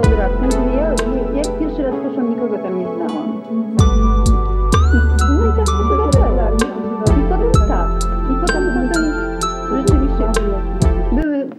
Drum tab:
HH |xxxx----|xxxxxxxx|xxxxxxxx|
SD |--r-----|--r---r-|--r---r-|
BD |o-------|o----o-o|o----o-o|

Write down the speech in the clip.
od razu, czyli ja jak pierwszy raz poszłam, nikogo tam nie znałam. Mhm, mhm. I, no i tak to się zaczęło. I potem tak, i potem, potem jakieś- rzeczywiście- Były jakieś, wiesz... Były